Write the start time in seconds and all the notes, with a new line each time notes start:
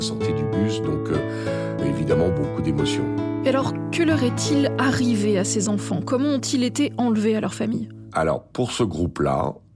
Already playing: A2 E3 A3
0.20 A2 A4
0.53 E4
0.84 C#4
1.14 E4 D5
1.46 E3 C#5
1.79 E4
2.10 A2 B4
2.43 E4
2.78 D4 G#4
3.18 E4
3.61 E3
4.08 A2 E4
4.28 C#4
4.37 E4
4.45 A4
4.53 C#5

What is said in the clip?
sortie du bus. Donc euh, évidemment beaucoup d'émotions. Et alors, que leur est-il arrivé à ces enfants? Comment ont-ils été enlevés à leur famille? Alors, pour ce groupe-là,